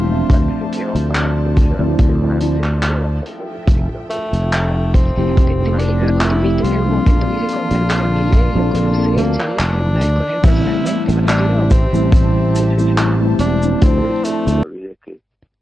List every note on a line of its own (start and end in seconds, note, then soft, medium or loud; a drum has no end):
0.00 0.22 E1 medium
0.00 0.72 F4 loud
0.00 0.26 G4 medium
0.00 3.21 C5 medium
0.00 0.26 E5 medium
0.00 3.21 A5 medium
0.09 1.73 F3 medium
0.09 1.74 A3 medium
0.09 1.74 C4 medium
0.09 1.74 D4 medium
0.09 1.75 E5 medium
0.30 0.48 D2 medium
0.30 10.40 F3 medium
0.30 3.23 D5 medium
0.30 kick loud
0.30 closed hi-hat medium
0.72 closed hi-hat medium
0.95 1.72 D2 medium
0.95 closed hi-hat medium
1.14 clap loud
1.14 closed hi-hat medium
1.56 kick medium
1.56 closed hi-hat medium
1.79 1.95 D2 loud
1.79 2.16 F3 medium
1.79 2.16 A3 medium
1.79 2.16 C4 medium
1.79 2.16 D4 medium
1.79 2.17 E4 medium
1.98 3.19 D2 medium
1.98 kick loud
1.98 closed hi-hat medium
2.21 2.36 F3 medium
2.21 2.36 A3 medium
2.21 2.37 C4 medium
2.21 2.37 D4 medium
2.21 2.37 E4 medium
2.40 2.55 F3 medium
2.40 2.55 A3 medium
2.40 2.55 C4 medium
2.40 2.56 D4 medium
2.40 2.56 E4 medium
2.40 closed hi-hat medium
2.64 clap soft
2.83 clap loud
2.83 closed hi-hat medium
3.26 7.02 A4 medium
3.26 4.93 E5 medium
3.26 7.02 G5 loud
3.26 closed hi-hat medium
3.67 3.86 F1 loud
3.67 kick loud
3.67 closed hi-hat medium
4.10 4.96 A3 loud
4.10 closed hi-hat medium
4.33 5.10 F1 loud
4.33 closed hi-hat medium
4.52 clap loud
4.52 closed hi-hat medium
4.94 5.80 C4 loud
4.94 kick medium
4.94 closed hi-hat medium
5.17 6.57 F1 loud
5.17 5.96 F3 medium
5.17 5.96 A3 medium
5.17 5.96 C4 medium
5.17 5.97 E4 medium
5.17 5.97 G4 loud
5.37 kick loud
5.37 closed hi-hat medium
5.78 6.22 D4 loud
5.78 closed hi-hat medium
6.01 6.38 F3 medium
6.01 6.38 A3 medium
6.01 6.39 C4 medium
6.01 6.39 E4 medium
6.01 6.39 G4 medium
6.20 6.64 E4 loud
6.20 clap loud
6.20 closed hi-hat medium
6.43 6.81 F3 medium
6.43 6.81 A3 medium
6.43 6.81 C4 medium
6.43 6.81 E4 medium
6.43 6.81 G4 loud
6.63 6.98 C2 medium
6.63 9.17 F4 loud
6.63 closed hi-hat medium
6.85 8.49 F3 medium
6.85 8.50 A#3 medium
6.85 8.50 C4 medium
6.85 8.51 D4 medium
6.85 8.51 A4 loud
7.06 7.24 A#1 medium
7.06 10.41 A#3 medium
7.06 10.41 D5 medium
7.06 10.41 A5 medium
7.06 kick loud
7.06 closed hi-hat medium
7.48 closed hi-hat medium
7.70 8.48 A#1 medium
7.70 closed hi-hat medium
7.90 clap loud
7.90 closed hi-hat medium
8.32 kick medium
8.32 closed hi-hat medium
8.55 8.71 A#1 loud
8.55 8.92 F3 medium
8.55 8.92 A#3 medium
8.55 8.92 C4 medium
8.55 8.92 D4 medium
8.55 8.93 A4 loud
8.74 9.16 A#1 medium
8.74 closed hi-hat medium
8.97 9.12 F3 medium
8.97 9.12 A#3 medium
8.97 9.12 C4 medium
8.97 9.13 D4 medium
8.97 9.13 A4 medium
9.16 9.35 D2 loud
9.16 9.31 F3 medium
9.16 9.31 A#3 medium
9.16 9.61 A#3 medium
9.16 9.31 C4 medium
9.16 9.32 D4 medium
9.16 9.32 A4 medium
9.16 closed hi-hat medium
9.40 clap soft
9.59 10.01 F1 medium
9.59 10.46 D4 loud
9.59 clap loud
9.59 closed hi-hat medium
10.01 10.20 D2 loud
10.01 closed hi-hat medium
10.42 10.62 A1 medium
10.42 11.70 E3 medium
10.42 11.70 G3 medium
10.42 11.71 A3 medium
10.42 11.71 C4 medium
10.42 10.86 E4 loud
10.42 11.71 E4 loud
10.42 13.78 G4 medium
10.42 14.63 C5 medium
10.42 13.78 E5 medium
10.42 14.63 A5 loud
10.42 kick loud
10.42 closed hi-hat loud
10.42 crash loud
10.42 cabasa medium
10.86 11.03 E4 loud
10.86 closed hi-hat medium
10.86 cabasa medium
11.09 11.86 A1 loud
11.09 closed hi-hat medium
11.09 cabasa medium
11.28 11.73 D4 loud
11.28 clap loud
11.28 closed hi-hat loud
11.28 cabasa soft
11.71 12.13 C4 medium
11.71 kick loud
11.71 closed hi-hat medium
11.71 cabasa medium
11.92 13.33 A1 loud
11.92 12.72 E3 medium
11.92 12.72 G3 medium
11.92 12.72 A3 medium
11.92 12.73 C4 medium
11.92 12.73 E4 loud
11.92 cabasa medium
12.12 12.94 C4 medium
12.12 kick loud
12.12 closed hi-hat medium
12.12 cabasa soft
12.55 closed hi-hat medium
12.55 cabasa medium
12.77 13.14 E3 medium
12.77 13.15 G3 medium
12.77 13.15 A3 medium
12.77 13.15 C4 medium
12.77 13.15 E4 medium
12.77 cabasa medium
12.97 clap loud
12.97 closed hi-hat medium
12.97 cabasa soft
13.20 13.57 E3 medium
13.20 13.57 G3 medium
13.20 13.57 A3 medium
13.20 13.57 C4 medium
13.20 13.57 E4 loud
13.39 13.74 E1 medium
13.39 13.84 D4 loud
13.39 closed hi-hat medium
13.39 cabasa medium
13.61 14.63 F3 medium
13.61 14.63 A3 medium
13.61 14.63 C4 medium
13.61 14.63 D4 medium
13.61 14.63 E4 medium
13.61 cabasa medium
13.81 14.00 D2 loud
13.81 14.63 F3 medium
13.81 14.26 C4 loud
13.81 14.63 D5 medium
13.81 kick loud
13.81 closed hi-hat loud
13.81 cabasa medium
14.24 14.63 A3 loud
14.24 closed hi-hat medium
14.24 cabasa medium
14.47 14.63 D2 loud
14.47 closed hi-hat medium
14.47 cabasa medium